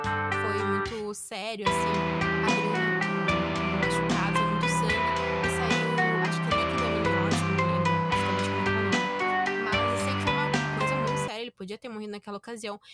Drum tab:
CC |---x--|------|------|------|
RD |------|xxxxxx|xxxxxx|xxxxxx|
HH |xxx---|------|------|------|
SD |------|---o--|---o--|---o--|
BD |o--o--|o-o---|o-o---|o-o---|

CC |------|x-----|------|
RD |xxxxxx|-xxxxx|xxxxxx|
HH |------|------|------|
SD |---o--|---o--|---o--|
BD |o-o---|o-o---|o-o---|